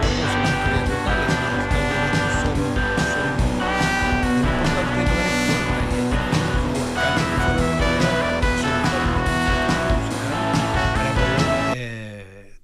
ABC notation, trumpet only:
X:1
M:4/4
L:1/8
Q:1/4=143
K:Glyd
V:1 name="Trumpet"
z G3 F E D D- | D4- D z3 | z G3 F E D D- | D4- D z3 |
z f e f e d B d | B A F F4- F- | F z2 F A B e2 |]